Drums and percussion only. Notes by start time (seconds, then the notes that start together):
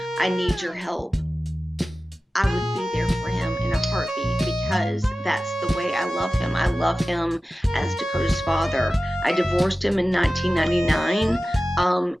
0.16 closed hi-hat
0.48 kick, snare, closed hi-hat, tambourine
0.81 closed hi-hat
1.13 kick, closed hi-hat
1.46 closed hi-hat
1.79 snare, closed hi-hat, tambourine
2.12 closed hi-hat
2.44 kick, closed hi-hat
2.76 closed hi-hat
3.09 kick, snare, closed hi-hat, tambourine
3.41 closed hi-hat
3.74 kick, closed hi-hat
4.07 closed hi-hat
4.39 snare, closed hi-hat, tambourine
4.71 closed hi-hat
5.04 kick, closed hi-hat
5.37 closed hi-hat
5.69 kick, snare, closed hi-hat, tambourine
6.01 closed hi-hat
6.33 kick, closed hi-hat
6.66 kick, closed hi-hat
6.99 snare, closed hi-hat, tambourine
7.31 closed hi-hat
7.51 snare
7.64 kick, closed hi-hat
7.97 closed hi-hat
8.29 kick, snare, closed hi-hat, tambourine
8.62 closed hi-hat
8.94 kick, closed hi-hat
9.26 closed hi-hat
9.59 snare, closed hi-hat, tambourine
9.91 closed hi-hat
10.11 snare
10.24 kick, closed hi-hat
10.57 closed hi-hat
10.89 kick, snare, closed hi-hat, tambourine
11.22 closed hi-hat
11.41 snare
11.54 kick, closed hi-hat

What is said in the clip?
I need your help I would be there for him in a heartbeat because that's the way I love him. I love him as Dakota's father. I divorced him in 1999 um,